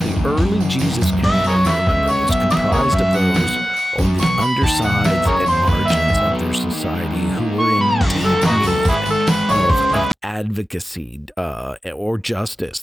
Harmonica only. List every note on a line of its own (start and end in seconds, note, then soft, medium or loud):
1.25 1.45 E5 loud
1.47 1.55 G#4 medium
1.47 1.54 A#4 medium
1.47 1.66 C#5 medium
1.67 1.75 B4 medium
1.67 1.73 C#5 medium
1.67 1.87 E5 medium
1.88 2.11 E5 medium
2.10 2.29 C#5 medium
2.30 2.50 E5 medium
2.51 2.71 E5 medium
2.73 2.81 G#4 medium
2.73 2.79 A#4 medium
2.73 2.96 C#5 medium
2.94 3.17 E5 medium
3.16 3.97 F#5 loud
4.21 4.45 C#6 medium
4.43 4.63 B5 medium
4.64 4.84 A5 loud
4.84 5.08 F#5 medium
5.06 5.26 E5 loud
5.27 5.36 G#4 medium
5.27 5.36 A#4 medium
5.27 5.47 C#5 medium
5.48 5.70 C5 medium
5.68 5.89 B4 loud
5.87 6.29 E5 loud
7.60 7.80 C#6 loud
7.81 8.01 B5 loud
8.25 8.44 A4 loud
8.45 8.52 B3 medium
8.45 8.54 D#4 medium
8.45 8.64 F#4 medium
8.67 8.86 A4 loud
8.89 8.97 E4 medium
8.89 8.96 G#4 medium
8.89 9.07 B4 medium
9.10 9.29 A4 medium
9.30 9.53 B4 medium
9.51 9.72 C#5 medium
9.71 9.90 C5 loud
9.93 10.01 E4 medium
9.93 10.01 G#4 medium
9.93 10.12 B4 medium